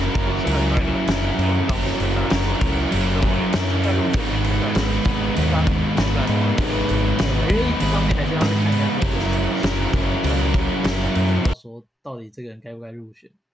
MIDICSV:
0, 0, Header, 1, 4, 480
1, 0, Start_track
1, 0, Tempo, 610376
1, 1335, Time_signature, 4, 2, 24, 8
1, 9070, End_track
2, 0, Start_track
2, 0, Title_t, "Overdriven electric guitar"
2, 0, Program_c, 0, 29
2, 0, Note_on_c, 0, 54, 83
2, 0, Note_on_c, 0, 61, 71
2, 0, Note_on_c, 0, 64, 80
2, 0, Note_on_c, 0, 70, 84
2, 109, Note_off_c, 0, 70, 0
2, 112, Note_on_c, 0, 70, 83
2, 123, Note_off_c, 0, 64, 0
2, 126, Note_on_c, 0, 64, 64
2, 131, Note_off_c, 0, 61, 0
2, 135, Note_on_c, 0, 61, 60
2, 353, Note_off_c, 0, 54, 0
2, 355, Note_off_c, 0, 61, 0
2, 356, Note_on_c, 0, 54, 83
2, 360, Note_off_c, 0, 64, 0
2, 364, Note_on_c, 0, 61, 84
2, 369, Note_on_c, 0, 64, 97
2, 370, Note_off_c, 0, 70, 0
2, 379, Note_on_c, 0, 70, 103
2, 843, Note_off_c, 0, 54, 0
2, 846, Note_on_c, 0, 54, 72
2, 849, Note_off_c, 0, 61, 0
2, 855, Note_off_c, 0, 64, 0
2, 858, Note_on_c, 0, 61, 80
2, 861, Note_off_c, 0, 70, 0
2, 864, Note_on_c, 0, 64, 82
2, 870, Note_on_c, 0, 70, 81
2, 1319, Note_off_c, 0, 54, 0
2, 1322, Note_off_c, 0, 61, 0
2, 1322, Note_on_c, 0, 54, 100
2, 1331, Note_off_c, 0, 64, 0
2, 1331, Note_on_c, 0, 61, 96
2, 1338, Note_off_c, 0, 70, 0
2, 1340, Note_on_c, 0, 64, 99
2, 1347, Note_on_c, 0, 70, 104
2, 1801, Note_off_c, 0, 54, 0
2, 1804, Note_on_c, 0, 54, 69
2, 1807, Note_off_c, 0, 61, 0
2, 1810, Note_off_c, 0, 64, 0
2, 1816, Note_on_c, 0, 61, 72
2, 1820, Note_on_c, 0, 64, 79
2, 1823, Note_off_c, 0, 70, 0
2, 1833, Note_on_c, 0, 70, 81
2, 2033, Note_off_c, 0, 70, 0
2, 2043, Note_on_c, 0, 70, 74
2, 2049, Note_off_c, 0, 64, 0
2, 2058, Note_on_c, 0, 64, 64
2, 2061, Note_off_c, 0, 61, 0
2, 2071, Note_on_c, 0, 61, 56
2, 2282, Note_off_c, 0, 54, 0
2, 2285, Note_on_c, 0, 54, 96
2, 2286, Note_off_c, 0, 61, 0
2, 2294, Note_off_c, 0, 64, 0
2, 2295, Note_on_c, 0, 61, 93
2, 2303, Note_off_c, 0, 70, 0
2, 2304, Note_on_c, 0, 64, 91
2, 2312, Note_on_c, 0, 70, 101
2, 2771, Note_off_c, 0, 54, 0
2, 2773, Note_off_c, 0, 61, 0
2, 2774, Note_on_c, 0, 54, 78
2, 2782, Note_on_c, 0, 61, 77
2, 2784, Note_off_c, 0, 64, 0
2, 2790, Note_off_c, 0, 70, 0
2, 2793, Note_on_c, 0, 64, 77
2, 2800, Note_on_c, 0, 70, 85
2, 3249, Note_off_c, 0, 61, 0
2, 3251, Note_on_c, 0, 44, 99
2, 3254, Note_on_c, 0, 51, 89
2, 3255, Note_off_c, 0, 64, 0
2, 3258, Note_off_c, 0, 54, 0
2, 3258, Note_off_c, 0, 70, 0
2, 3262, Note_on_c, 0, 56, 95
2, 3268, Note_on_c, 0, 59, 99
2, 3269, Note_on_c, 0, 63, 97
2, 3274, Note_on_c, 0, 71, 107
2, 3734, Note_off_c, 0, 56, 0
2, 3737, Note_on_c, 0, 56, 77
2, 3740, Note_off_c, 0, 59, 0
2, 3743, Note_on_c, 0, 59, 71
2, 3752, Note_off_c, 0, 63, 0
2, 3755, Note_on_c, 0, 63, 71
2, 3757, Note_off_c, 0, 71, 0
2, 3760, Note_on_c, 0, 71, 74
2, 3969, Note_off_c, 0, 71, 0
2, 3972, Note_on_c, 0, 71, 72
2, 3980, Note_off_c, 0, 51, 0
2, 3981, Note_off_c, 0, 63, 0
2, 3984, Note_on_c, 0, 63, 64
2, 3992, Note_off_c, 0, 59, 0
2, 3995, Note_on_c, 0, 59, 62
2, 3996, Note_off_c, 0, 56, 0
2, 3999, Note_on_c, 0, 56, 57
2, 4204, Note_off_c, 0, 44, 0
2, 4207, Note_on_c, 0, 44, 86
2, 4209, Note_off_c, 0, 56, 0
2, 4213, Note_off_c, 0, 59, 0
2, 4213, Note_on_c, 0, 51, 86
2, 4219, Note_on_c, 0, 56, 93
2, 4221, Note_off_c, 0, 63, 0
2, 4222, Note_off_c, 0, 71, 0
2, 4223, Note_on_c, 0, 59, 98
2, 4231, Note_on_c, 0, 63, 94
2, 4231, Note_on_c, 0, 71, 93
2, 4679, Note_off_c, 0, 56, 0
2, 4688, Note_off_c, 0, 59, 0
2, 4688, Note_on_c, 0, 56, 78
2, 4697, Note_off_c, 0, 63, 0
2, 4697, Note_on_c, 0, 59, 77
2, 4706, Note_on_c, 0, 63, 83
2, 4707, Note_off_c, 0, 71, 0
2, 4717, Note_on_c, 0, 71, 81
2, 4935, Note_off_c, 0, 44, 0
2, 4938, Note_off_c, 0, 51, 0
2, 5170, Note_on_c, 0, 44, 94
2, 5174, Note_off_c, 0, 56, 0
2, 5174, Note_on_c, 0, 51, 96
2, 5177, Note_off_c, 0, 59, 0
2, 5181, Note_off_c, 0, 63, 0
2, 5183, Note_on_c, 0, 56, 94
2, 5186, Note_off_c, 0, 71, 0
2, 5186, Note_on_c, 0, 59, 98
2, 5190, Note_on_c, 0, 63, 99
2, 5196, Note_on_c, 0, 71, 104
2, 5635, Note_off_c, 0, 56, 0
2, 5644, Note_off_c, 0, 59, 0
2, 5645, Note_on_c, 0, 56, 69
2, 5654, Note_on_c, 0, 59, 77
2, 5657, Note_off_c, 0, 63, 0
2, 5663, Note_off_c, 0, 71, 0
2, 5667, Note_on_c, 0, 63, 74
2, 5672, Note_on_c, 0, 71, 86
2, 5875, Note_off_c, 0, 71, 0
2, 5884, Note_on_c, 0, 71, 81
2, 5887, Note_off_c, 0, 63, 0
2, 5893, Note_off_c, 0, 59, 0
2, 5895, Note_off_c, 0, 44, 0
2, 5896, Note_on_c, 0, 63, 68
2, 5897, Note_off_c, 0, 51, 0
2, 5902, Note_off_c, 0, 56, 0
2, 5903, Note_on_c, 0, 59, 68
2, 5911, Note_on_c, 0, 56, 61
2, 6121, Note_on_c, 0, 44, 87
2, 6124, Note_off_c, 0, 56, 0
2, 6127, Note_on_c, 0, 51, 92
2, 6128, Note_off_c, 0, 59, 0
2, 6132, Note_off_c, 0, 63, 0
2, 6134, Note_on_c, 0, 56, 84
2, 6137, Note_on_c, 0, 59, 96
2, 6138, Note_off_c, 0, 71, 0
2, 6142, Note_on_c, 0, 63, 93
2, 6147, Note_on_c, 0, 71, 110
2, 6598, Note_off_c, 0, 56, 0
2, 6607, Note_off_c, 0, 59, 0
2, 6608, Note_on_c, 0, 56, 75
2, 6613, Note_off_c, 0, 63, 0
2, 6616, Note_on_c, 0, 59, 86
2, 6621, Note_off_c, 0, 71, 0
2, 6622, Note_on_c, 0, 63, 77
2, 6631, Note_on_c, 0, 71, 89
2, 6848, Note_off_c, 0, 44, 0
2, 6851, Note_off_c, 0, 51, 0
2, 7077, Note_off_c, 0, 56, 0
2, 7080, Note_on_c, 0, 54, 98
2, 7081, Note_off_c, 0, 59, 0
2, 7084, Note_off_c, 0, 63, 0
2, 7088, Note_off_c, 0, 71, 0
2, 7090, Note_on_c, 0, 61, 104
2, 7100, Note_on_c, 0, 64, 107
2, 7109, Note_on_c, 0, 70, 97
2, 7561, Note_off_c, 0, 54, 0
2, 7564, Note_on_c, 0, 54, 71
2, 7572, Note_off_c, 0, 61, 0
2, 7576, Note_on_c, 0, 61, 73
2, 7583, Note_off_c, 0, 64, 0
2, 7586, Note_on_c, 0, 64, 79
2, 7589, Note_off_c, 0, 70, 0
2, 7592, Note_on_c, 0, 70, 85
2, 7809, Note_off_c, 0, 70, 0
2, 7812, Note_on_c, 0, 70, 71
2, 7822, Note_off_c, 0, 64, 0
2, 7826, Note_on_c, 0, 64, 70
2, 7837, Note_off_c, 0, 61, 0
2, 7841, Note_on_c, 0, 61, 65
2, 8041, Note_off_c, 0, 54, 0
2, 8044, Note_off_c, 0, 61, 0
2, 8044, Note_on_c, 0, 54, 90
2, 8052, Note_off_c, 0, 64, 0
2, 8053, Note_on_c, 0, 61, 88
2, 8061, Note_off_c, 0, 70, 0
2, 8061, Note_on_c, 0, 64, 101
2, 8071, Note_on_c, 0, 70, 94
2, 8512, Note_off_c, 0, 54, 0
2, 8515, Note_on_c, 0, 54, 74
2, 8517, Note_off_c, 0, 61, 0
2, 8526, Note_on_c, 0, 61, 84
2, 8527, Note_off_c, 0, 64, 0
2, 8534, Note_off_c, 0, 70, 0
2, 8537, Note_on_c, 0, 64, 83
2, 8543, Note_on_c, 0, 70, 82
2, 8988, Note_off_c, 0, 54, 0
2, 8998, Note_on_c, 0, 54, 89
2, 9001, Note_off_c, 0, 61, 0
2, 9007, Note_off_c, 0, 64, 0
2, 9010, Note_on_c, 0, 61, 102
2, 9016, Note_off_c, 0, 70, 0
2, 9017, Note_on_c, 0, 64, 101
2, 9026, Note_on_c, 0, 70, 105
2, 9070, Note_off_c, 0, 54, 0
2, 9070, Note_off_c, 0, 61, 0
2, 9070, Note_off_c, 0, 64, 0
2, 9070, Note_off_c, 0, 70, 0
2, 9070, End_track
3, 0, Start_track
3, 0, Title_t, "Picked electric bass"
3, 0, Program_c, 1, 34
3, 120, Note_on_c, 1, 30, 93
3, 297, Note_off_c, 1, 30, 0
3, 365, Note_on_c, 1, 37, 94
3, 715, Note_off_c, 1, 37, 0
3, 845, Note_on_c, 1, 30, 92
3, 1022, Note_off_c, 1, 30, 0
3, 1088, Note_on_c, 1, 42, 83
3, 1264, Note_off_c, 1, 42, 0
3, 1329, Note_on_c, 1, 30, 95
3, 1505, Note_off_c, 1, 30, 0
3, 1572, Note_on_c, 1, 30, 94
3, 1747, Note_off_c, 1, 30, 0
3, 1818, Note_on_c, 1, 30, 87
3, 1992, Note_off_c, 1, 30, 0
3, 2056, Note_on_c, 1, 37, 82
3, 2231, Note_off_c, 1, 37, 0
3, 2303, Note_on_c, 1, 30, 89
3, 2649, Note_off_c, 1, 30, 0
3, 2788, Note_on_c, 1, 42, 80
3, 3133, Note_off_c, 1, 42, 0
3, 3255, Note_on_c, 1, 32, 96
3, 3605, Note_off_c, 1, 32, 0
3, 3738, Note_on_c, 1, 32, 84
3, 3914, Note_off_c, 1, 32, 0
3, 3977, Note_on_c, 1, 32, 81
3, 4153, Note_off_c, 1, 32, 0
3, 4227, Note_on_c, 1, 39, 92
3, 4572, Note_off_c, 1, 39, 0
3, 4702, Note_on_c, 1, 32, 94
3, 4876, Note_off_c, 1, 32, 0
3, 4942, Note_on_c, 1, 44, 85
3, 5116, Note_off_c, 1, 44, 0
3, 5178, Note_on_c, 1, 32, 100
3, 5352, Note_off_c, 1, 32, 0
3, 5422, Note_on_c, 1, 32, 90
3, 5595, Note_off_c, 1, 32, 0
3, 5662, Note_on_c, 1, 32, 84
3, 5835, Note_off_c, 1, 32, 0
3, 5895, Note_on_c, 1, 39, 82
3, 6070, Note_off_c, 1, 39, 0
3, 6143, Note_on_c, 1, 32, 92
3, 6487, Note_off_c, 1, 32, 0
3, 6614, Note_on_c, 1, 44, 88
3, 6960, Note_off_c, 1, 44, 0
3, 7094, Note_on_c, 1, 30, 99
3, 7439, Note_off_c, 1, 30, 0
3, 7575, Note_on_c, 1, 30, 93
3, 7747, Note_off_c, 1, 30, 0
3, 7810, Note_on_c, 1, 30, 81
3, 7983, Note_off_c, 1, 30, 0
3, 8053, Note_on_c, 1, 37, 97
3, 8396, Note_off_c, 1, 37, 0
3, 8529, Note_on_c, 1, 30, 95
3, 8701, Note_off_c, 1, 30, 0
3, 8774, Note_on_c, 1, 42, 93
3, 8943, Note_off_c, 1, 42, 0
3, 9008, Note_on_c, 1, 30, 93
3, 9070, Note_off_c, 1, 30, 0
3, 9070, End_track
4, 0, Start_track
4, 0, Title_t, "Drums"
4, 118, Note_on_c, 9, 49, 60
4, 120, Note_on_c, 9, 36, 92
4, 197, Note_off_c, 9, 49, 0
4, 199, Note_off_c, 9, 36, 0
4, 368, Note_on_c, 9, 49, 79
4, 447, Note_off_c, 9, 49, 0
4, 605, Note_on_c, 9, 36, 82
4, 606, Note_on_c, 9, 49, 55
4, 684, Note_off_c, 9, 36, 0
4, 685, Note_off_c, 9, 49, 0
4, 845, Note_on_c, 9, 49, 79
4, 854, Note_on_c, 9, 38, 107
4, 924, Note_off_c, 9, 49, 0
4, 933, Note_off_c, 9, 38, 0
4, 1092, Note_on_c, 9, 49, 58
4, 1170, Note_off_c, 9, 49, 0
4, 1332, Note_on_c, 9, 36, 119
4, 1332, Note_on_c, 9, 49, 89
4, 1411, Note_off_c, 9, 36, 0
4, 1411, Note_off_c, 9, 49, 0
4, 1465, Note_on_c, 9, 38, 30
4, 1544, Note_off_c, 9, 38, 0
4, 1571, Note_on_c, 9, 49, 68
4, 1650, Note_off_c, 9, 49, 0
4, 1810, Note_on_c, 9, 49, 86
4, 1819, Note_on_c, 9, 38, 111
4, 1888, Note_off_c, 9, 49, 0
4, 1898, Note_off_c, 9, 38, 0
4, 2055, Note_on_c, 9, 36, 86
4, 2056, Note_on_c, 9, 49, 68
4, 2134, Note_off_c, 9, 36, 0
4, 2135, Note_off_c, 9, 49, 0
4, 2295, Note_on_c, 9, 49, 85
4, 2374, Note_off_c, 9, 49, 0
4, 2533, Note_on_c, 9, 49, 64
4, 2537, Note_on_c, 9, 36, 78
4, 2612, Note_off_c, 9, 49, 0
4, 2616, Note_off_c, 9, 36, 0
4, 2772, Note_on_c, 9, 49, 78
4, 2782, Note_on_c, 9, 38, 111
4, 2851, Note_off_c, 9, 49, 0
4, 2860, Note_off_c, 9, 38, 0
4, 3015, Note_on_c, 9, 49, 66
4, 3094, Note_off_c, 9, 49, 0
4, 3250, Note_on_c, 9, 49, 88
4, 3257, Note_on_c, 9, 36, 110
4, 3329, Note_off_c, 9, 49, 0
4, 3336, Note_off_c, 9, 36, 0
4, 3494, Note_on_c, 9, 49, 66
4, 3573, Note_off_c, 9, 49, 0
4, 3734, Note_on_c, 9, 49, 89
4, 3744, Note_on_c, 9, 38, 114
4, 3813, Note_off_c, 9, 49, 0
4, 3822, Note_off_c, 9, 38, 0
4, 3968, Note_on_c, 9, 49, 66
4, 3976, Note_on_c, 9, 36, 86
4, 4047, Note_off_c, 9, 49, 0
4, 4055, Note_off_c, 9, 36, 0
4, 4218, Note_on_c, 9, 49, 80
4, 4296, Note_off_c, 9, 49, 0
4, 4458, Note_on_c, 9, 36, 83
4, 4458, Note_on_c, 9, 49, 54
4, 4537, Note_off_c, 9, 36, 0
4, 4537, Note_off_c, 9, 49, 0
4, 4695, Note_on_c, 9, 49, 76
4, 4704, Note_on_c, 9, 38, 114
4, 4774, Note_off_c, 9, 49, 0
4, 4783, Note_off_c, 9, 38, 0
4, 4932, Note_on_c, 9, 49, 57
4, 5011, Note_off_c, 9, 49, 0
4, 5172, Note_on_c, 9, 49, 83
4, 5177, Note_on_c, 9, 36, 116
4, 5250, Note_off_c, 9, 49, 0
4, 5256, Note_off_c, 9, 36, 0
4, 5416, Note_on_c, 9, 49, 59
4, 5495, Note_off_c, 9, 49, 0
4, 5651, Note_on_c, 9, 49, 89
4, 5660, Note_on_c, 9, 38, 115
4, 5729, Note_off_c, 9, 49, 0
4, 5739, Note_off_c, 9, 38, 0
4, 5897, Note_on_c, 9, 36, 96
4, 5898, Note_on_c, 9, 49, 68
4, 5976, Note_off_c, 9, 36, 0
4, 5976, Note_off_c, 9, 49, 0
4, 6135, Note_on_c, 9, 49, 84
4, 6214, Note_off_c, 9, 49, 0
4, 6375, Note_on_c, 9, 49, 60
4, 6378, Note_on_c, 9, 36, 81
4, 6454, Note_off_c, 9, 49, 0
4, 6457, Note_off_c, 9, 36, 0
4, 6611, Note_on_c, 9, 49, 88
4, 6621, Note_on_c, 9, 38, 112
4, 6690, Note_off_c, 9, 49, 0
4, 6699, Note_off_c, 9, 38, 0
4, 6857, Note_on_c, 9, 49, 66
4, 6936, Note_off_c, 9, 49, 0
4, 7089, Note_on_c, 9, 49, 90
4, 7095, Note_on_c, 9, 36, 109
4, 7168, Note_off_c, 9, 49, 0
4, 7174, Note_off_c, 9, 36, 0
4, 7229, Note_on_c, 9, 38, 33
4, 7307, Note_off_c, 9, 38, 0
4, 7335, Note_on_c, 9, 49, 68
4, 7413, Note_off_c, 9, 49, 0
4, 7573, Note_on_c, 9, 49, 86
4, 7583, Note_on_c, 9, 38, 122
4, 7652, Note_off_c, 9, 49, 0
4, 7661, Note_off_c, 9, 38, 0
4, 7812, Note_on_c, 9, 36, 89
4, 7812, Note_on_c, 9, 49, 64
4, 7891, Note_off_c, 9, 36, 0
4, 7891, Note_off_c, 9, 49, 0
4, 8053, Note_on_c, 9, 49, 85
4, 8132, Note_off_c, 9, 49, 0
4, 8288, Note_on_c, 9, 49, 59
4, 8290, Note_on_c, 9, 36, 84
4, 8366, Note_off_c, 9, 49, 0
4, 8369, Note_off_c, 9, 36, 0
4, 8526, Note_on_c, 9, 49, 81
4, 8536, Note_on_c, 9, 38, 116
4, 8605, Note_off_c, 9, 49, 0
4, 8614, Note_off_c, 9, 38, 0
4, 8770, Note_on_c, 9, 49, 64
4, 8848, Note_off_c, 9, 49, 0
4, 9008, Note_on_c, 9, 36, 114
4, 9009, Note_on_c, 9, 49, 78
4, 9070, Note_off_c, 9, 36, 0
4, 9070, Note_off_c, 9, 49, 0
4, 9070, End_track
0, 0, End_of_file